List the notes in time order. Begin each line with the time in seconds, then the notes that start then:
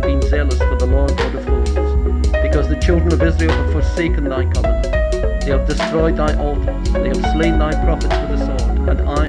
Already playing: B3 F#4
0.03 C#2 F#4 C#5
0.22 G#4, kick, closed hi-hat
0.33 F#5, high bongo
0.48 D#4 F#4, closed hi-hat
0.60 G#4 B4, kick, high bongo
0.80 F#4, closed hi-hat
0.91 F#4, kick
1.08 F#4, closed hi-hat, high bongo
1.18 G#4 A#4, kick, clap
1.37 F#5, high bongo
1.47 C#2 F#4 G#4, kick
1.66 G#4, closed hi-hat
1.76 F#4 G#4, high bongo
1.95 F#4, kick
2.06 F#4, high bongo
2.24 G#4, kick, closed hi-hat
2.34 D#5 F#5
2.53 F#4, kick, closed hi-hat, high bongo
2.64 G#4
2.82 D#2 F#4, kick, closed hi-hat
2.93 F#4, high bongo
3.10 F#4, closed hi-hat
3.20 G#4 C#5, kick, high bongo
3.39 F#5, closed hi-hat
3.49 F#4 B4, kick, clap, high bongo
3.68 G#4
3.79 C#5, kick
3.97 F#4, closed hi-hat, high bongo
4.08 F#4, kick
4.26 F#4, high bongo
4.37 E2 F#4
4.55 F#4, kick, closed hi-hat
4.64 F#1 F#3 E5 F#5, kick
4.84 F#4, closed hi-hat, high bongo
4.91 A3 F#4 D#5, kick
5.12 F#4, closed hi-hat
5.20 C#4 A4, kick, high bongo
5.29 E4
5.41 F#5, closed hi-hat
5.50 F#4 C#5, kick, high bongo
5.70 F#5, closed hi-hat
5.77 F#4 E5, clap, closed hi-hat
5.87 closed hi-hat
5.99 F#4, kick, high bongo
6.10 F#1 F#4
6.28 A4, kick, closed hi-hat, high bongo
6.39 F#5
6.57 F#4, kick
6.62 G#4, kick
6.68 F#5, high bongo
6.85 F#4, kick, closed hi-hat
6.95 F#4 C#5, high bongo
7.14 F#4, closed hi-hat
7.24 A4 F#5, kick
7.43 G#1 F#5, closed hi-hat, high bongo
7.54 F#4, kick
7.72 F#5, closed hi-hat, high bongo
7.83 F#4, kick
8.01 F#4, closed hi-hat
8.10 F#4 E5, kick, clap, high bongo
8.30 A4
8.41 F#5, high bongo
8.58 F#4, kick, closed hi-hat
8.69 C#2 F#5
8.87 F#4, kick, high bongo
8.98 E4 F#4
9.16 C#2 F#4, kick, closed hi-hat, high bongo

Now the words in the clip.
been zealous for the Lord God of hosts, because the children of Israel have forsaken thy covenant. They have destroyed thy altars, they have slain thy prophets with the sword, and I